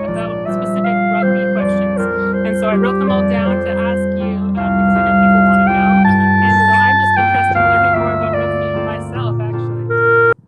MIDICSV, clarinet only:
0, 0, Header, 1, 2, 480
1, 0, Start_track
1, 0, Tempo, 762389
1, 52, Time_signature, 4, 2, 24, 8
1, 1012, Tempo, 740741
1, 4372, Tempo, 777202
1, 6554, End_track
2, 0, Start_track
2, 0, Title_t, "Clarinet"
2, 0, Program_c, 0, 71
2, 45, Note_on_c, 0, 74, 65
2, 286, Note_on_c, 0, 76, 66
2, 296, Note_off_c, 0, 74, 0
2, 530, Note_on_c, 0, 77, 76
2, 540, Note_off_c, 0, 76, 0
2, 772, Note_on_c, 0, 72, 68
2, 781, Note_off_c, 0, 77, 0
2, 1008, Note_on_c, 0, 74, 67
2, 1018, Note_off_c, 0, 72, 0
2, 1247, Note_on_c, 0, 70, 67
2, 1257, Note_off_c, 0, 74, 0
2, 1483, Note_on_c, 0, 72, 71
2, 1493, Note_off_c, 0, 70, 0
2, 1725, Note_off_c, 0, 72, 0
2, 1728, Note_on_c, 0, 67, 68
2, 1965, Note_on_c, 0, 74, 78
2, 1974, Note_off_c, 0, 67, 0
2, 2212, Note_on_c, 0, 72, 65
2, 2222, Note_off_c, 0, 74, 0
2, 2769, Note_off_c, 0, 72, 0
2, 2935, Note_on_c, 0, 77, 84
2, 3644, Note_on_c, 0, 79, 80
2, 3654, Note_off_c, 0, 77, 0
2, 3887, Note_off_c, 0, 79, 0
2, 3890, Note_on_c, 0, 81, 105
2, 4604, Note_on_c, 0, 79, 91
2, 4613, Note_off_c, 0, 81, 0
2, 4836, Note_off_c, 0, 79, 0
2, 4840, Note_on_c, 0, 77, 93
2, 5081, Note_on_c, 0, 76, 91
2, 5090, Note_off_c, 0, 77, 0
2, 5327, Note_on_c, 0, 74, 83
2, 5337, Note_off_c, 0, 76, 0
2, 5818, Note_off_c, 0, 74, 0
2, 6290, Note_on_c, 0, 70, 98
2, 6554, Note_off_c, 0, 70, 0
2, 6554, End_track
0, 0, End_of_file